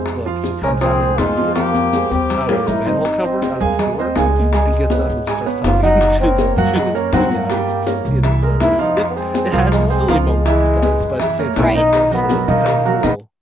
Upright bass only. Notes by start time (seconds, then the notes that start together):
Already playing: F2
0.62 C2
1.18 F2
2.11 D#2
2.68 G#1
3.61 D#2
4.16 C#2
5.10 G#1
5.64 F#1
6.56 F#2
7.12 G2
8.05 C2
8.61 F2
9.53 C2
10.08 C#2
11.00 F#2
11.56 B1
12.48 B2
13.04 A#2